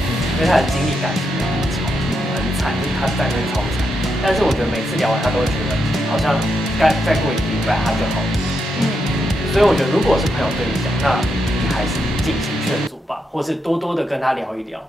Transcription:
Already playing: distorted electric guitar B1 F#2 B2, string machine F#4 B4 D5
0.20 fingered electric bass E1, distorted electric guitar B1 F#2 B2, snare
0.44 fingered electric bass F#1, distorted electric guitar B1 F#2 B2, snare
0.56 snare
0.68 fingered electric bass F#1, distorted electric guitar F#2 C#3 F#3, kick, crash
0.92 distorted electric guitar F#2 C#3 F#3, ride
1.16 distorted electric guitar F#2 C#3 F#3, snare, ride
1.40 fingered electric bass A1, distorted electric guitar F#2 C#3 F#3, ride
1.62 fingered electric bass E1, distorted electric guitar F#2 C#3 F#3, kick, ride
1.67 distorted electric guitar F#3
1.88 fingered electric bass C#1, distorted electric guitar F#2 C#3 F#3, kick, ride
2.00 snare
2.11 distorted electric guitar F#2 C#3 F#3, snare, ride
2.34 fingered electric bass F#1, distorted electric guitar F#2 C#3 F#3, ride
2.58 fingered electric bass B0, distorted electric guitar B1 F#2 B2, kick, ride
2.83 fingered electric bass D1, distorted electric guitar B1 F#2 B2, ride
3.07 distorted electric guitar B1 F#2 B2, fingered electric bass B1, snare, ride
3.29 distorted electric guitar B1 F#2 B2, ride
3.34 fingered electric bass G#1
3.54 fingered electric bass B0, distorted electric guitar B1 F#2 B2, kick, ride
3.69 fingered electric bass B1
3.78 distorted electric guitar B1 F#2 B2, kick, ride
3.92 fingered electric bass G#1
4.00 distorted electric guitar B1 F#2 B2, snare, ride
4.26 fingered electric bass B0, distorted electric guitar B1 F#2 B2, ride
4.51 fingered electric bass D1, distorted electric guitar D2 A2 D3, kick, ride
4.75 distorted electric guitar D2 A2 D3, ride
4.99 distorted electric guitar D2 A2 D3, snare, ride
5.22 fingered electric bass F#1, distorted electric guitar D2 A2 D3, ride
5.46 fingered electric bass C#1, distorted electric guitar D2 A2 D3, kick, ride
5.70 fingered electric bass A1, distorted electric guitar D2 A2 D3, kick, ride
5.84 snare
5.94 distorted electric guitar D2 A2 D3, snare, ride
6.18 fingered electric bass A1, distorted electric guitar A2 E3 A3, kick, ride
6.42 distorted electric guitar A2 E3 A3, ride
6.66 fingered electric bass C#1, distorted electric guitar A2 E3 A3, ride
6.89 fingered electric bass A1, distorted electric guitar A2 E3 A3, snare, ride
7.14 fingered electric bass F#1, distorted electric guitar A2 E3 A3, ride
7.38 fingered electric bass A1, distorted electric guitar A2 E3 A3, kick, ride
7.52 fingered electric bass A1
7.62 distorted electric guitar A2 E3 A3, ride
7.75 fingered electric bass F#1
7.86 distorted electric guitar A2 E3 A3, snare, ride
8.11 fingered electric bass A1, distorted electric guitar A2 E3 A3, ride
8.34 fingered electric bass F#1, distorted electric guitar F#2 C#3 F#3, string machine F#3 F#4 G#4 A4 E5, kick, crash
8.58 distorted electric guitar F#2 C#3 F#3, ride
8.81 distorted electric guitar F#2 C#3 F#3, snare, ride
9.06 fingered electric bass A1, distorted electric guitar F#2 C#3 F#3, ride
9.30 fingered electric bass E1, distorted electric guitar F#2 C#3 F#3, kick, ride
9.53 fingered electric bass C#1, distorted electric guitar F#2 C#3 F#3, kick, ride
9.66 snare
9.78 distorted electric guitar F#2 C#3 F#3, snare, ride
10.02 fingered electric bass F#1, distorted electric guitar F#2 C#3 F#3, ride
10.26 fingered electric bass B0, distorted electric guitar B1 F#2 B2, string machine D4 F#4 B4, kick, ride
10.51 fingered electric bass D1, distorted electric guitar B1 F#2 B2, ride
10.75 distorted electric guitar B1 F#2 B2, fingered electric bass B1, snare, ride
11.00 fingered electric bass G#1, distorted electric guitar B1 F#2 B2, ride
11.23 fingered electric bass B0, distorted electric guitar B1 F#2 B2, kick, ride
11.35 fingered electric bass B1
11.47 distorted electric guitar B1 F#2 B2, kick, ride
11.59 fingered electric bass G#1, snare
11.71 distorted electric guitar B1 F#2 B2, snare, ride
11.95 fingered electric bass C#1, distorted electric guitar B1 F#2 B2, ride
12.16 fingered electric bass D1, distorted electric guitar D2 A2, string machine D3 F#4 A4 A5, kick, ride
12.20 distorted electric guitar D3
12.43 distorted electric guitar D2 A2 D3, ride
12.65 distorted electric guitar D2 D3, snare, ride
12.69 distorted electric guitar D2 A2 D3

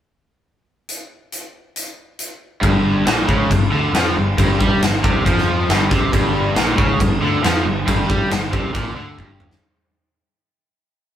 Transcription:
0.89 closed hi-hat
1.32 closed hi-hat
1.76 closed hi-hat
2.19 closed hi-hat
2.61 fingered electric bass G1, overdriven electric guitar G2, kick, crash
3.06 fingered electric bass A#1, overdriven electric guitar A#2, snare, crash
3.28 fingered electric bass C#2, overdriven electric guitar C#3, kick
3.50 fingered electric bass G1, overdriven electric guitar G2, kick, crash
3.71 fingered electric bass D2, overdriven electric guitar D3
3.94 fingered electric bass F2, overdriven electric guitar F3, snare, crash
4.16 fingered electric bass G1, overdriven electric guitar G2
4.38 fingered electric bass G1, overdriven electric guitar G2, kick, crash
4.59 fingered electric bass G2, overdriven electric guitar G3, kick
4.81 fingered electric bass G1, overdriven electric guitar G2, snare, crash
5.04 fingered electric bass C2, overdriven electric guitar C3, kick
5.25 fingered electric bass F2, overdriven electric guitar F3, kick, crash
5.38 snare
5.69 fingered electric bass G1, overdriven electric guitar G2, snare, crash
5.90 fingered electric bass C2, overdriven electric guitar C3, kick, snare
6.12 fingered electric bass G1, overdriven electric guitar G2, kick, crash
6.56 fingered electric bass A#1, overdriven electric guitar A#2, snare, crash
6.78 fingered electric bass C#2, overdriven electric guitar C#3, kick
7.00 fingered electric bass G1, overdriven electric guitar G2, kick, crash
7.22 fingered electric bass D2, overdriven electric guitar D3
7.43 fingered electric bass F2, overdriven electric guitar F3, snare, crash
7.65 fingered electric bass G1, overdriven electric guitar G2
7.86 fingered electric bass G1, overdriven electric guitar G2, kick, crash
8.09 fingered electric bass G2, overdriven electric guitar G3, kick
8.30 fingered electric bass G1, overdriven electric guitar G2, snare, crash
8.52 fingered electric bass C2, overdriven electric guitar C3, kick
8.73 fingered electric bass A#1, overdriven electric guitar A#2, kick, crash
8.95 fingered electric bass D2, overdriven electric guitar D3
9.17 fingered electric bass G1, overdriven electric guitar G2, kick
9.40 mid tom
9.51 snare

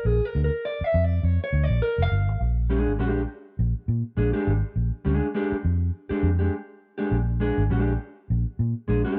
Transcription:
0.05 fingered electric bass A#1, clean electric guitar G#4
0.25 clean electric guitar A#4
0.35 fingered electric bass D2
0.44 clean electric guitar A#4
0.65 clean electric guitar D5
0.81 clean electric guitar E5, muted fingered electric bass stroke
0.94 fingered electric bass F2
1.04 clean electric guitar D5
1.23 fingered electric bass F2, clean electric guitar C#5
1.44 clean electric guitar C#5
1.53 fingered electric bass D2
1.64 clean electric guitar D5
1.69 fingered electric bass A#1
1.82 clean electric guitar A#4
1.98 fingered electric bass F1
2.02 clean electric guitar F5
2.12 fingered electric bass G1
2.28 fingered electric bass G#1
2.41 fingered electric bass A#1
2.70 clean electric guitar G#3 D4 G#4
2.87 fingered electric bass G#1
2.99 fingered electric bass A#1, clean electric guitar G#3 D4 G4
3.59 fingered electric bass A#1
3.88 fingered electric bass A#2
4.17 fingered electric bass A#1, clean electric guitar G#3 D4 G#4
4.33 clean electric guitar G#3 D4 G4
4.47 fingered electric bass G#1
4.76 fingered electric bass A#1
5.05 fingered electric bass D2, clean electric guitar G#3 D4 G#4
5.34 clean electric guitar G#3 D4 G4
5.52 muted fingered electric bass stroke
5.65 fingered electric bass F2
6.09 clean electric guitar G#3 D4 G4, muted fingered electric bass stroke
6.23 fingered electric bass F2
6.39 clean electric guitar G#3 D4 G4
6.98 clean electric guitar G#3 D4 G4
7.11 fingered electric bass A#1
7.40 clean electric guitar G#3 D4 G#4
7.58 fingered electric bass G#1
7.70 fingered electric bass A#1, clean electric guitar G#3 D4 G4
8.30 fingered electric bass A#1
8.59 fingered electric bass A#2
8.88 fingered electric bass A#1, clean electric guitar G#3 D4 G#4
9.05 clean electric guitar G#3 D4 G4

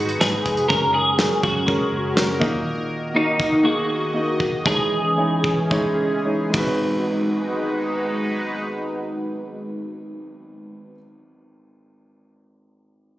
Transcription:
Already playing: fingered electric bass G#1, grand piano G#2 D#3 G#3 D#4 F#4 G#4 B4, analog synth pad G#3 D#4 F#4 B4, clean electric guitar F#4
0.09 closed hi-hat
0.20 fingered electric bass G#1, grand piano G#3 D#4 F#4 B4, clean electric guitar G#4, snare, clap, closed hi-hat
0.46 fingered electric bass F1, kick, closed hi-hat
0.57 closed hi-hat
0.69 fingered electric bass F#1, grand piano C#3 G#3 C#4 F#4 A#4, analog synth pad F#3 C#4 G#4 A#4, clean electric guitar A#4, kick
0.94 clean electric guitar G#4
1.18 grand piano G#3 C#4 F#4 A#4, snare, clap
1.43 fingered electric bass F#1, clean electric guitar F#4, kick
1.66 grand piano G#3 C#4 F#4 A#4, kick
1.92 fingered electric bass F#1
2.15 fingered electric bass F#1, grand piano G#3 C#4 F#4 A#4, snare, clap
2.39 fingered electric bass D#2, grand piano A#2 A#3 D#4 F#4 D#5, analog synth pad D#3 F#4 D#5, kick
3.14 grand piano A#3 D#4 F#4 D#5, clean electric guitar D#4
3.40 kick
3.63 grand piano A#3 D#4 F#4 G#4, clean electric guitar F#4
4.13 grand piano A#3 D#4 F#4 D#5
4.40 kick
4.65 grand piano E3 G#3 D#4 E4 C#5, analog synth pad E3 C#4 G#4, clean electric guitar G#4, kick
5.16 grand piano G#3 D#4 E4 C#5
5.44 kick
5.70 grand piano G#3 D#4 E4 C#5, kick
6.25 grand piano G#3 D#4 E4 C#5
6.50 grand piano G#3 D#4, analog synth pad G#3 D#4 F#4
6.54 grand piano G#1 F#4 B4, analog synth pad B4, kick, ride

